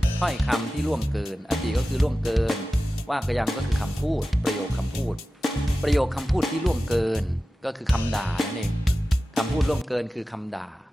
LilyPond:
<<
  \new Staff \with { instrumentName = "Fingered electric bass" } { \clef bass \time 4/4 \key fis \dorian \tempo 4 = 122 a,,8. cis,16 r8 dis,8 cis,8 r8 dis,16 dis,16 ais,,16 a,,16 | gis,,8. fis,,16 r8 gis,,8. r16 fis,,8 r16 fis,,16 fis,,16 g,,16 | fis,,8. a,,16 r8 b,,8 a,,8 r8. cis,16 fis,,16 eis,,16 | e,,8. fis,,16 r8 e,,8 fis,,16 r16 e,,16 e,,16 r4 |
fis,,8. gis,,16 r8 a,,8 gis,,8 r8. b,,16 gis,,16 g,,16 | }
  \new DrumStaff \with { instrumentName = "Drums" } \drummode { \time 4/4 <cymc bd>8 <hh sn>16 bd16 <hh sn>16 sn16 hho8 hh8 hh8 <hh sn>16 sn16 <hho bd sn>8 | <hh bd>8 <hh sn>16 bd16 <hh sn>8 <hho bd>8 hh8 hh8 <hh sn>16 sn16 <hho bd sn>8 | hh8 <hh sn>16 bd16 <hh sn>16 sn16 hho8 hh8 hh8 <hh sn>16 sn16 <hho bd sn>8 | <hh bd>8 <hh sn>16 bd16 <hh sn>8 <hho bd>8 hh8 hh8 r4 |
<cymc bd>8 <hh sn>8 <hh sn>8 hh8 <hh bd>8 <hh bd>8 <hh sn>16 sn16 <hho bd sn>8 | }
>>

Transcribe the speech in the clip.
ถ้อยคำที่ล่วงเกิน อติก็คือล่วงเกินวากยังก็คือคำพูด ประโยคคำพูดประโยคคำพูดที่ล่วงเกินก็คือคำด่านั่นเองคำพูดล่วงเกินคือคำด่า